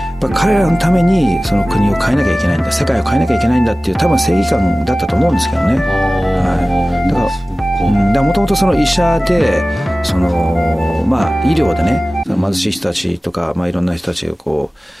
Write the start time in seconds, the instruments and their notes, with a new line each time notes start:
Already playing: 808-style bass F1, grand piano F3 A3 C4 F4 A4
0.27 grand piano F3 A3
0.31 808-style bass F1, grand piano C4 F4, flute G5
0.36 grand piano A4
0.66 flute F5
1.22 flute G5
1.45 808-style bass F1, flute F5
1.65 grand piano F3 A3 C4 F4, flute A5
1.70 grand piano A4
1.91 flute E5
2.13 808-style bass D2, flute D5
2.48 808-style bass D3
2.58 808-style bass D2, flute E5
2.81 808-style bass D2
2.93 flute F5
3.04 flute G5
3.27 flute F5
3.50 flute A5
3.95 808-style bass D2, flute G5
4.30 flute F5
4.86 flute G5
5.09 808-style bass D2, flute F5
5.31 flute A5
5.54 flute E5
5.76 808-style bass F1, flute D5
6.22 808-style bass F1, flute E5
6.45 808-style bass F1
6.57 flute F5
6.68 flute G5
6.90 flute F5
7.13 flute A5
7.59 808-style bass F1, flute G5
7.93 flute F5
8.49 flute G5
8.72 808-style bass F1, flute F5
8.95 flute A5
9.18 flute E5
9.36 grand piano F3 A3
9.40 808-style bass D2, grand piano D4 F4, flute D5
9.45 grand piano A4
9.75 808-style bass D3
9.86 808-style bass D2, flute E5
10.09 808-style bass D2
10.21 flute F5
10.31 flute G5
10.54 flute F5
10.77 flute A5
11.18 grand piano F3 A3
11.22 808-style bass D2, grand piano D4 F4, flute G5
11.27 grand piano G4
11.58 flute F5
12.13 flute G5